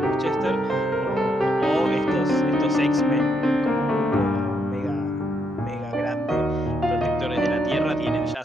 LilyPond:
<<
  \new Staff \with { instrumentName = "Grand piano" } { \time 3/4 \key g \minor \tempo 4 = 87 << { \tuplet 3/2 { g'8 a'8 bes'8 c''8 bes'8 a'8 g'8 ees'8 ees'8 } | \tuplet 3/2 { d'8 c'8 ees'8 d'8 c'8 d'8 c'8 bes8 a8 } | g2 r8 d''8 | \key ees \minor ees''8. f''16 ees''8 d''8 ees''8 ees''8 | } \\ { ees'4. r4. | fis4. r4. | bes,2 r4 | <ees' ges' bes'>8. f'16 ees'8 d'8 ees'8 ees'8 | } >> }
  \new Staff \with { instrumentName = "Grand piano" } { \clef bass \time 3/4 \key g \minor c8 g8 c8 g8 c8 g8 | d8 d8 d8 d8 d8 d8 | g,8 g8 d8 g8 bes,8 d'8 | \key ees \minor ees,8 bes,8 ees8 ges8 ees8 bes,8 | }
>>